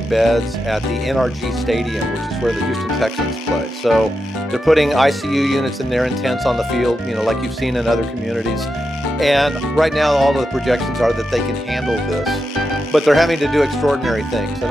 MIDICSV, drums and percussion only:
0, 0, Header, 1, 2, 480
1, 0, Start_track
1, 0, Key_signature, 1, "major"
1, 0, Tempo, 293112
1, 899, Time_signature, 4, 2, 24, 8
1, 24069, End_track
2, 0, Start_track
2, 0, Title_t, "Drums"
2, 407, Note_on_c, 9, 63, 78
2, 417, Note_on_c, 9, 73, 81
2, 571, Note_off_c, 9, 63, 0
2, 580, Note_off_c, 9, 73, 0
2, 651, Note_on_c, 9, 73, 76
2, 815, Note_off_c, 9, 73, 0
2, 881, Note_on_c, 9, 63, 39
2, 881, Note_on_c, 9, 64, 80
2, 887, Note_on_c, 9, 74, 69
2, 889, Note_on_c, 9, 56, 113
2, 1045, Note_off_c, 9, 63, 0
2, 1045, Note_off_c, 9, 64, 0
2, 1051, Note_off_c, 9, 74, 0
2, 1053, Note_off_c, 9, 56, 0
2, 1365, Note_on_c, 9, 73, 73
2, 1367, Note_on_c, 9, 63, 106
2, 1528, Note_off_c, 9, 73, 0
2, 1531, Note_off_c, 9, 63, 0
2, 1609, Note_on_c, 9, 73, 70
2, 1773, Note_off_c, 9, 73, 0
2, 1849, Note_on_c, 9, 74, 72
2, 1857, Note_on_c, 9, 63, 37
2, 1857, Note_on_c, 9, 64, 87
2, 1862, Note_on_c, 9, 56, 86
2, 2013, Note_off_c, 9, 74, 0
2, 2021, Note_off_c, 9, 63, 0
2, 2021, Note_off_c, 9, 64, 0
2, 2026, Note_off_c, 9, 56, 0
2, 2329, Note_on_c, 9, 73, 76
2, 2344, Note_on_c, 9, 63, 82
2, 2493, Note_off_c, 9, 73, 0
2, 2508, Note_off_c, 9, 63, 0
2, 2565, Note_on_c, 9, 73, 76
2, 2582, Note_on_c, 9, 63, 75
2, 2729, Note_off_c, 9, 73, 0
2, 2746, Note_off_c, 9, 63, 0
2, 2812, Note_on_c, 9, 63, 43
2, 2813, Note_on_c, 9, 74, 68
2, 2830, Note_on_c, 9, 56, 109
2, 2975, Note_off_c, 9, 63, 0
2, 2976, Note_off_c, 9, 74, 0
2, 2994, Note_off_c, 9, 56, 0
2, 3290, Note_on_c, 9, 73, 69
2, 3296, Note_on_c, 9, 63, 112
2, 3454, Note_off_c, 9, 73, 0
2, 3459, Note_off_c, 9, 63, 0
2, 3526, Note_on_c, 9, 73, 76
2, 3690, Note_off_c, 9, 73, 0
2, 3773, Note_on_c, 9, 74, 71
2, 3780, Note_on_c, 9, 56, 87
2, 3783, Note_on_c, 9, 63, 37
2, 3783, Note_on_c, 9, 64, 84
2, 3936, Note_off_c, 9, 74, 0
2, 3943, Note_off_c, 9, 56, 0
2, 3947, Note_off_c, 9, 63, 0
2, 3947, Note_off_c, 9, 64, 0
2, 4255, Note_on_c, 9, 73, 80
2, 4262, Note_on_c, 9, 63, 85
2, 4419, Note_off_c, 9, 73, 0
2, 4426, Note_off_c, 9, 63, 0
2, 4493, Note_on_c, 9, 73, 76
2, 4657, Note_off_c, 9, 73, 0
2, 4734, Note_on_c, 9, 74, 101
2, 4744, Note_on_c, 9, 65, 104
2, 4745, Note_on_c, 9, 63, 108
2, 4898, Note_off_c, 9, 74, 0
2, 4908, Note_off_c, 9, 63, 0
2, 4908, Note_off_c, 9, 65, 0
2, 5211, Note_on_c, 9, 74, 100
2, 5218, Note_on_c, 9, 63, 105
2, 5221, Note_on_c, 9, 65, 122
2, 5375, Note_off_c, 9, 74, 0
2, 5381, Note_off_c, 9, 63, 0
2, 5385, Note_off_c, 9, 65, 0
2, 5685, Note_on_c, 9, 63, 94
2, 5687, Note_on_c, 9, 74, 96
2, 5689, Note_on_c, 9, 65, 103
2, 5849, Note_off_c, 9, 63, 0
2, 5851, Note_off_c, 9, 74, 0
2, 5853, Note_off_c, 9, 65, 0
2, 6406, Note_on_c, 9, 74, 99
2, 6408, Note_on_c, 9, 63, 96
2, 6424, Note_on_c, 9, 65, 103
2, 6570, Note_off_c, 9, 74, 0
2, 6572, Note_off_c, 9, 63, 0
2, 6588, Note_off_c, 9, 65, 0
2, 6648, Note_on_c, 9, 74, 64
2, 6667, Note_on_c, 9, 56, 95
2, 6812, Note_off_c, 9, 74, 0
2, 6830, Note_off_c, 9, 56, 0
2, 7122, Note_on_c, 9, 73, 67
2, 7129, Note_on_c, 9, 63, 79
2, 7285, Note_off_c, 9, 73, 0
2, 7293, Note_off_c, 9, 63, 0
2, 7365, Note_on_c, 9, 73, 74
2, 7529, Note_off_c, 9, 73, 0
2, 7599, Note_on_c, 9, 74, 71
2, 7623, Note_on_c, 9, 56, 80
2, 7763, Note_off_c, 9, 74, 0
2, 7786, Note_off_c, 9, 56, 0
2, 7845, Note_on_c, 9, 63, 69
2, 8009, Note_off_c, 9, 63, 0
2, 8081, Note_on_c, 9, 63, 72
2, 8081, Note_on_c, 9, 73, 74
2, 8244, Note_off_c, 9, 73, 0
2, 8245, Note_off_c, 9, 63, 0
2, 8318, Note_on_c, 9, 73, 72
2, 8482, Note_off_c, 9, 73, 0
2, 8558, Note_on_c, 9, 74, 75
2, 8568, Note_on_c, 9, 56, 85
2, 8721, Note_off_c, 9, 74, 0
2, 8731, Note_off_c, 9, 56, 0
2, 9034, Note_on_c, 9, 63, 77
2, 9051, Note_on_c, 9, 73, 63
2, 9198, Note_off_c, 9, 63, 0
2, 9214, Note_off_c, 9, 73, 0
2, 9280, Note_on_c, 9, 64, 65
2, 9286, Note_on_c, 9, 73, 62
2, 9444, Note_off_c, 9, 64, 0
2, 9450, Note_off_c, 9, 73, 0
2, 9522, Note_on_c, 9, 56, 87
2, 9527, Note_on_c, 9, 74, 64
2, 9685, Note_off_c, 9, 56, 0
2, 9690, Note_off_c, 9, 74, 0
2, 10008, Note_on_c, 9, 73, 69
2, 10010, Note_on_c, 9, 63, 78
2, 10010, Note_on_c, 9, 64, 79
2, 10171, Note_off_c, 9, 73, 0
2, 10174, Note_off_c, 9, 63, 0
2, 10174, Note_off_c, 9, 64, 0
2, 10244, Note_on_c, 9, 73, 73
2, 10407, Note_off_c, 9, 73, 0
2, 10490, Note_on_c, 9, 74, 68
2, 10498, Note_on_c, 9, 56, 93
2, 10654, Note_off_c, 9, 74, 0
2, 10661, Note_off_c, 9, 56, 0
2, 10962, Note_on_c, 9, 73, 69
2, 10975, Note_on_c, 9, 63, 86
2, 11126, Note_off_c, 9, 73, 0
2, 11138, Note_off_c, 9, 63, 0
2, 11203, Note_on_c, 9, 73, 73
2, 11366, Note_off_c, 9, 73, 0
2, 11441, Note_on_c, 9, 74, 69
2, 11446, Note_on_c, 9, 56, 85
2, 11605, Note_off_c, 9, 74, 0
2, 11609, Note_off_c, 9, 56, 0
2, 11928, Note_on_c, 9, 73, 69
2, 11931, Note_on_c, 9, 63, 82
2, 12092, Note_off_c, 9, 73, 0
2, 12095, Note_off_c, 9, 63, 0
2, 12160, Note_on_c, 9, 73, 75
2, 12323, Note_off_c, 9, 73, 0
2, 12405, Note_on_c, 9, 56, 105
2, 12408, Note_on_c, 9, 74, 62
2, 12569, Note_off_c, 9, 56, 0
2, 12572, Note_off_c, 9, 74, 0
2, 12897, Note_on_c, 9, 73, 66
2, 12898, Note_on_c, 9, 63, 84
2, 13061, Note_off_c, 9, 63, 0
2, 13061, Note_off_c, 9, 73, 0
2, 13140, Note_on_c, 9, 73, 68
2, 13303, Note_off_c, 9, 73, 0
2, 13373, Note_on_c, 9, 74, 69
2, 13380, Note_on_c, 9, 56, 79
2, 13537, Note_off_c, 9, 74, 0
2, 13544, Note_off_c, 9, 56, 0
2, 13846, Note_on_c, 9, 73, 66
2, 13850, Note_on_c, 9, 63, 80
2, 13850, Note_on_c, 9, 64, 78
2, 13851, Note_on_c, 9, 66, 66
2, 14010, Note_off_c, 9, 73, 0
2, 14013, Note_off_c, 9, 63, 0
2, 14013, Note_off_c, 9, 64, 0
2, 14014, Note_off_c, 9, 66, 0
2, 14090, Note_on_c, 9, 73, 75
2, 14254, Note_off_c, 9, 73, 0
2, 14323, Note_on_c, 9, 56, 96
2, 14324, Note_on_c, 9, 74, 71
2, 14487, Note_off_c, 9, 56, 0
2, 14488, Note_off_c, 9, 74, 0
2, 14798, Note_on_c, 9, 63, 85
2, 14801, Note_on_c, 9, 73, 69
2, 14962, Note_off_c, 9, 63, 0
2, 14965, Note_off_c, 9, 73, 0
2, 15039, Note_on_c, 9, 73, 73
2, 15202, Note_off_c, 9, 73, 0
2, 15281, Note_on_c, 9, 74, 74
2, 15285, Note_on_c, 9, 56, 76
2, 15445, Note_off_c, 9, 74, 0
2, 15449, Note_off_c, 9, 56, 0
2, 15524, Note_on_c, 9, 63, 78
2, 15688, Note_off_c, 9, 63, 0
2, 15758, Note_on_c, 9, 63, 81
2, 15762, Note_on_c, 9, 73, 74
2, 15922, Note_off_c, 9, 63, 0
2, 15926, Note_off_c, 9, 73, 0
2, 16002, Note_on_c, 9, 73, 70
2, 16165, Note_off_c, 9, 73, 0
2, 16247, Note_on_c, 9, 74, 75
2, 16254, Note_on_c, 9, 56, 97
2, 16411, Note_off_c, 9, 74, 0
2, 16417, Note_off_c, 9, 56, 0
2, 16715, Note_on_c, 9, 63, 86
2, 16721, Note_on_c, 9, 73, 68
2, 16879, Note_off_c, 9, 63, 0
2, 16885, Note_off_c, 9, 73, 0
2, 16964, Note_on_c, 9, 73, 72
2, 17127, Note_off_c, 9, 73, 0
2, 17206, Note_on_c, 9, 74, 78
2, 17211, Note_on_c, 9, 56, 85
2, 17370, Note_off_c, 9, 74, 0
2, 17375, Note_off_c, 9, 56, 0
2, 17440, Note_on_c, 9, 63, 75
2, 17603, Note_off_c, 9, 63, 0
2, 17686, Note_on_c, 9, 63, 83
2, 17686, Note_on_c, 9, 64, 79
2, 17687, Note_on_c, 9, 73, 64
2, 17849, Note_off_c, 9, 63, 0
2, 17849, Note_off_c, 9, 64, 0
2, 17850, Note_off_c, 9, 73, 0
2, 17920, Note_on_c, 9, 73, 71
2, 18084, Note_off_c, 9, 73, 0
2, 18171, Note_on_c, 9, 56, 92
2, 18174, Note_on_c, 9, 74, 69
2, 18335, Note_off_c, 9, 56, 0
2, 18338, Note_off_c, 9, 74, 0
2, 18654, Note_on_c, 9, 63, 93
2, 18658, Note_on_c, 9, 73, 76
2, 18818, Note_off_c, 9, 63, 0
2, 18822, Note_off_c, 9, 73, 0
2, 18904, Note_on_c, 9, 73, 71
2, 19067, Note_off_c, 9, 73, 0
2, 19132, Note_on_c, 9, 74, 73
2, 19139, Note_on_c, 9, 56, 83
2, 19296, Note_off_c, 9, 74, 0
2, 19303, Note_off_c, 9, 56, 0
2, 19368, Note_on_c, 9, 63, 80
2, 19532, Note_off_c, 9, 63, 0
2, 19614, Note_on_c, 9, 73, 68
2, 19618, Note_on_c, 9, 63, 82
2, 19778, Note_off_c, 9, 73, 0
2, 19782, Note_off_c, 9, 63, 0
2, 19844, Note_on_c, 9, 73, 73
2, 20007, Note_off_c, 9, 73, 0
2, 20079, Note_on_c, 9, 74, 99
2, 20086, Note_on_c, 9, 65, 106
2, 20093, Note_on_c, 9, 63, 99
2, 20243, Note_off_c, 9, 74, 0
2, 20250, Note_off_c, 9, 65, 0
2, 20257, Note_off_c, 9, 63, 0
2, 20554, Note_on_c, 9, 74, 92
2, 20561, Note_on_c, 9, 65, 117
2, 20591, Note_on_c, 9, 63, 94
2, 20718, Note_off_c, 9, 74, 0
2, 20725, Note_off_c, 9, 65, 0
2, 20755, Note_off_c, 9, 63, 0
2, 20789, Note_on_c, 9, 74, 106
2, 20805, Note_on_c, 9, 65, 101
2, 20815, Note_on_c, 9, 63, 94
2, 20953, Note_off_c, 9, 74, 0
2, 20968, Note_off_c, 9, 65, 0
2, 20979, Note_off_c, 9, 63, 0
2, 21513, Note_on_c, 9, 74, 109
2, 21517, Note_on_c, 9, 63, 86
2, 21528, Note_on_c, 9, 65, 93
2, 21677, Note_off_c, 9, 74, 0
2, 21681, Note_off_c, 9, 63, 0
2, 21692, Note_off_c, 9, 65, 0
2, 21991, Note_on_c, 9, 74, 66
2, 22003, Note_on_c, 9, 56, 103
2, 22003, Note_on_c, 9, 63, 38
2, 22154, Note_off_c, 9, 74, 0
2, 22167, Note_off_c, 9, 56, 0
2, 22167, Note_off_c, 9, 63, 0
2, 22479, Note_on_c, 9, 73, 67
2, 22484, Note_on_c, 9, 63, 91
2, 22643, Note_off_c, 9, 73, 0
2, 22647, Note_off_c, 9, 63, 0
2, 22725, Note_on_c, 9, 73, 70
2, 22889, Note_off_c, 9, 73, 0
2, 22958, Note_on_c, 9, 74, 73
2, 22977, Note_on_c, 9, 63, 39
2, 22977, Note_on_c, 9, 64, 84
2, 22978, Note_on_c, 9, 56, 80
2, 23121, Note_off_c, 9, 74, 0
2, 23140, Note_off_c, 9, 63, 0
2, 23140, Note_off_c, 9, 64, 0
2, 23142, Note_off_c, 9, 56, 0
2, 23225, Note_on_c, 9, 63, 81
2, 23388, Note_off_c, 9, 63, 0
2, 23448, Note_on_c, 9, 73, 76
2, 23456, Note_on_c, 9, 66, 68
2, 23474, Note_on_c, 9, 63, 73
2, 23612, Note_off_c, 9, 73, 0
2, 23620, Note_off_c, 9, 66, 0
2, 23638, Note_off_c, 9, 63, 0
2, 23679, Note_on_c, 9, 73, 72
2, 23843, Note_off_c, 9, 73, 0
2, 23928, Note_on_c, 9, 74, 76
2, 23933, Note_on_c, 9, 56, 110
2, 24069, Note_off_c, 9, 56, 0
2, 24069, Note_off_c, 9, 74, 0
2, 24069, End_track
0, 0, End_of_file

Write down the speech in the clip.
beds at the NRG Stadium, which is where the Houston Texans play. So they're putting ICU units in there in tents on the field, you know, like you've seen in other communities. And right now, all of the projections are that they can handle this, but they're having to do extraordinary things, and